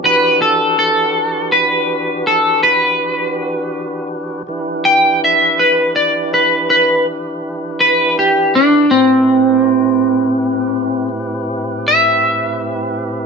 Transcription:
<<
  \new Staff \with { instrumentName = "Clean electric guitar" } { \time 12/8 \key e \minor \tempo 4. = 54 b'8 a'8 a'4 b'4 a'8 b'2 r8 | r8 g''8 e''8 b'8 d''8 b'8 b'8 r4 b'8 g'8 d'8 | c'2. r4 e''2 | }
  \new Staff \with { instrumentName = "Tonewheel organ" } { \time 12/8 \key e \minor <e d' fis' g' b'>1. | <e d' e' g' b'>1. | <a, c' e' g' b'>1. | }
>>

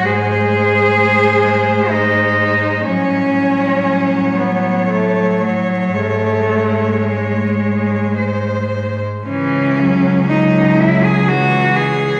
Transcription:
<<
  \new Staff \with { instrumentName = "Cello" } { \time 3/4 \key cis \minor \tempo 4 = 59 bis'2. | cis''2.~ | cis''2 bis'4 | cis'4 dis'8 e'16 gis'16 fis'8 gis'8 | }
  \new Staff \with { instrumentName = "Cello" } { \time 3/4 \key cis \minor gis'2 dis'4 | cis'4. b8 a8 fis8 | a4 gis4. r8 | e4 gis2 | }
  \new Staff \with { instrumentName = "Cello" } { \clef bass \time 3/4 \key cis \minor gis2. | fis2. | gis2. | e8 fis8 fis4 e4 | }
  \new Staff \with { instrumentName = "Cello" } { \clef bass \time 3/4 \key cis \minor gis,2. | a,2. | gis,2. | cis,2. | }
>>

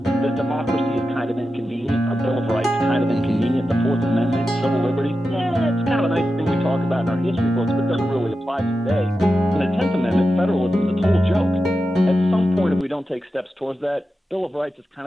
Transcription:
\new Staff \with { instrumentName = "Nylon-string guitar" } { \time 6/8 \key bes \minor \tempo 4. = 65 << { <c' des' f'>8 des'8 <c' des' f'>8 c'4. | r8 des'8 f'16 aes'16 des'4 c'8 | r8 des'8 f'16 aes'16 des'4 c'8 | r8 des'8 aes'8 des'4 c'8 |
r8 des'8 aes'2 | <ges aes des' aes'>8 des'8 bes'8 des'4 aes8~ | aes8 des'8 bes'8 des'4 aes8 | } \\ { bes,2. | bes,4. f4. | bes,4. f4. | bes,4. f4. |
bes,4. r8 bes,8 aes,8 | ges,4. ges4. | ges,4. ges4. | } >> }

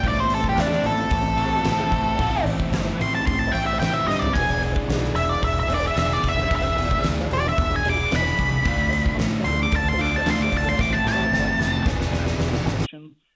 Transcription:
<<
  \new Staff \with { instrumentName = "Lead electric guitar" } { \time 4/4 \key a \minor \tempo 4 = 112 d''16 c''16 a'16 g'16 d'8 a'2~ a'8~ | a'8 r4 c'''16 a''16 c'''16 a''16 g''16 e''16 g''16 e''16 dis''16 d''16 | gis''8 r4 e''16 d''16 e''16 e''16 d''16 e''16 e''16 d''16 e''8 | e''4 r8 d''16 e''8 gis''16 d'''8 b''4~ |
b''4 r8 c'''16 d'''16 a''16 c'''16 d'''16 a''16 c'''16 d'''16 a''16 c'''16 | d'''16 a''16 a''4. r2 | }
  \new Staff \with { instrumentName = "Tonewheel organ" } { \time 4/4 \key a \minor \tuplet 3/2 { <cis' f' gis' c''>8 <c' e' g' b'>4~ } <c' e' g' b'>2.~ | <c' e' g' b'>1 | <d' e' gis' b'>1~ | <d' e' gis' b'>1 |
<c' f' a'>1 | <c' e' g' b'>2 <d' e' gis' b'>2 | }
  \new Staff \with { instrumentName = "Overdriven electric guitar" } { \time 4/4 \key a \minor <a, e a c' e'>2~ <a, e a c' e'>8 <a, e a c' e'>8 <a, e a c' e'>4 | <a, e a c' e'>2~ <a, e a c' e'>8 <a, e a c' e'>8 <a, e a c' e'>4 | <e b d' gis'>2~ <e b d' gis'>8 <e b d' gis'>8 <e b d' gis'>4 | <e b d' gis'>2~ <e b d' gis'>8 <e b d' gis'>8 <e b d' gis'>4 |
<d a d' f'>2~ <d a d' f'>8 <d a d' f'>8 <d a d' f'>4 | <a, e a c' e'>2 <e b d' gis'>2 | }
  \new Staff \with { instrumentName = "Picked electric bass" } { \clef bass \time 4/4 \key a \minor a,,4 e,8 a,,8 a,,8 a,,8 a,,8 a,,8 | a,,8 a,,8 g,,8 a,,8 a,,8 a,,8 a,,8 g,8 | e,,4 b,,8 e,,8 e,,8 e,,8 e,,8 e,,8 | e,,8 e,,8 d,8 e,,8 e,,8 e,,8 e,,8 c,8 |
d,4 a,8 d,8 d,8 d,8 d,8 d,8 | a,,8 a,,8 g,,8 f,,8 e,,8 e,,8 e,,8 gis,,8 | }
  \new DrumStaff \with { instrumentName = "Drums" } \drummode { \time 4/4 <hho bd>8 hho16 bd16 <hho sn>16 sn16 hho8 <hho bd>8 hho8 <hho sn>8 <hho bd>8 | <hho bd>8 hho16 bd16 <hho sn>16 sn16 hho8 <hho bd>8 hho8 <hho sn>8 sn16 tomfh16 | <cymc hho bd>8 hho16 bd16 <hho sn>16 sn16 hho8 <hho bd>8 hho8 <hho sn>16 sn16 <hho bd>8 | <hho bd>8 hho16 bd16 <hho sn>16 sn16 hho8 <hho bd>8 hho8 <hho sn>16 sn16 <hho bd>8 |
<hho bd>8 hho16 bd16 <hho sn>8 hho8 <hho bd>8 hho8 <hho sn>16 sn16 <hho bd>8 | <bd sn>8 sn8 sn8 sn8 <bd sn>16 sn16 sn16 sn16 sn16 sn16 sn16 sn16 | }
>>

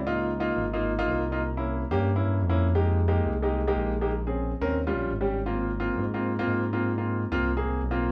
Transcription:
<<
  \new Staff \with { instrumentName = "Grand piano" } { \time 4/4 \key aes \major \tempo 4 = 178 <bes ees' f'>8. r16 <bes ees' f'>8. r16 <bes ees' f'>8 r16 <bes ees' f'>8. r16 <bes ees' f'>16 | r8 <bes des' e'>8. r16 <bes des' g'>8 r16 <bes des' e'>8. r16 <bes des' e'>8 r16 | <aes bes ees' g'>8. r16 <aes bes ees' g'>8. r16 <aes bes ees' g'>8 r16 <aes bes ees' g'>8. r16 <aes bes ees' g'>16 | r8 <c' des' aes'>8. r16 <c' des' bes'>8 r16 <g des' f'>8. r16 <g des' g'>8 r16 |
<bes c' f'>8. r16 <bes c' f'>8. r16 <bes c' f'>8 r16 <bes c' f'>8. r16 <bes c' f'>16~ | <bes c' f'>16 r16 <bes c' f'>8. r16 <bes c' f'>8 r16 <bes c' aes'>8. r16 <bes c' f'>8 r16 | }
  \new Staff \with { instrumentName = "Analog synth bass" } { \clef bass \time 4/4 \key aes \major des,4. aes,,4. c,4~ | c,4. g,4 g,8 f,4~ | f,4. c,4. bes,,4~ | bes,,4. ees,4 bes,,8 aes,,4~ |
aes,,4. aes,4. aes,4~ | aes,4. c,4 c,8 ces,4 | }
>>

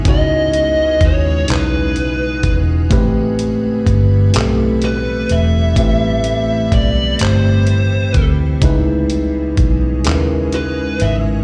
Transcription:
<<
  \new Staff \with { instrumentName = "Lead electric guitar" } { \time 6/8 \key cis \minor \tempo 4. = 42 dis''4 cis''8 b'4 r8 | r2 b'8 e''8~ | e''4 d''8 c''4 r8 | r2 b'8 e''8 | }
  \new Staff \with { instrumentName = "Tine electric piano" } { \time 6/8 \key cis \minor <cis cis' dis' e' fis'>4. <cis cis' dis' e' b'>4. | <a, a c' g' b'>4. <a, a c' g' a'>4. | <a, a c' g' b'>4. <a, a c' g' c''>4. | <cis gis dis' e' b'>4. <cis gis cis' e' ais' b'>4. | }
  \new Staff \with { instrumentName = "Ambient pad" } { \clef bass \time 6/8 \key cis \minor << { b'2.~ | b'2. | c'2. | r2. | } \\ { <b, cis gis cis'>2. | <e g a e'>2.~ | <e g a e'>2. | <b, cis gis cis'>2. | } >> }
  \new Staff \with { instrumentName = "Fingered electric bass" } { \clef bass \time 6/8 \key cis \minor cis,4 dis,8 b,,4 e,,8 | a,,4 g,,8 b,,4 e,,8 | a,,4 b,,8 g,,4 d,8 | cis,4 b,,8 dis,4 gis,,8 | }
  \new DrumStaff \with { instrumentName = "Drums" } \drummode { \time 6/8 <hh bd>8 hh8 <hh bd>8 <hc hh>8 hh8 <hh bd>8 | <hh bd>8 hh8 <hh bd>8 <hc hh>8 hh8 hh8 | <hh bd>8 hh8 <hh bd>8 <hc hh>8 hh8 <hh bd>8 | <hh bd>8 hh8 <hh bd>8 <hc hh>8 hh8 hh8 | }
>>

